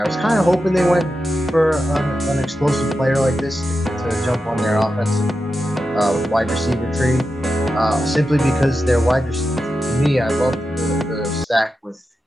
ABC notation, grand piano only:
X:1
M:4/4
L:1/8
Q:1/4=126
K:D#phr
V:1 name="Grand piano"
[D,A,CDF]3 [D,A,CDF] z4 | [G,CEG]3 [G,CEG] z4 | [G,,G,B,DG]3 [G,,G,B,DG] z4 | [G,B,CE]3 [G,B,CE] z3 [G,B,CE] |
[D,A,CDF]3 [D,A,CDF] z4 | [G,CEG]3 [G,CEG] z4 |]